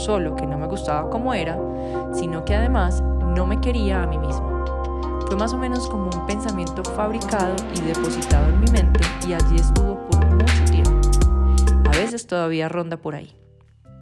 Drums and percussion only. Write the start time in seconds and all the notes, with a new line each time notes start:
0.04 shaker
0.30 closed hi-hat
0.49 shaker
0.67 closed hi-hat
0.85 closed hi-hat
1.03 closed hi-hat
1.21 closed hi-hat
1.39 closed hi-hat
1.75 closed hi-hat
1.94 shaker
2.12 closed hi-hat
2.21 shaker
2.30 closed hi-hat
2.40 shaker
2.48 closed hi-hat
2.84 closed hi-hat
2.94 shaker
3.21 closed hi-hat
3.39 shaker
3.57 closed hi-hat
3.75 closed hi-hat
3.94 closed hi-hat
4.30 closed hi-hat
4.67 closed hi-hat
4.84 shaker
5.03 closed hi-hat
5.21 closed hi-hat
5.31 shaker
5.39 closed hi-hat
5.76 closed hi-hat
5.85 shaker
6.12 closed hi-hat
6.30 shaker
6.49 closed hi-hat
6.67 closed hi-hat
6.85 closed hi-hat
7.21 closed hi-hat
7.31 shaker
7.40 closed hi-hat
7.58 closed hi-hat
7.76 closed hi-hat, shaker
7.94 closed hi-hat
8.04 shaker
8.13 closed hi-hat
8.22 shaker
8.31 kick, closed hi-hat
8.67 closed hi-hat
8.77 cross-stick, shaker
8.95 cross-stick
9.03 clap, closed hi-hat
9.21 shaker
9.40 cross-stick, closed hi-hat
9.58 closed hi-hat
9.76 kick, closed hi-hat
10.12 closed hi-hat
10.22 cross-stick
10.40 cross-stick
10.48 clap, closed hi-hat
10.67 shaker
10.85 closed hi-hat
11.03 closed hi-hat
11.13 shaker
11.21 kick, closed hi-hat
11.58 closed hi-hat
11.67 cross-stick, shaker
11.85 cross-stick
11.94 clap, closed hi-hat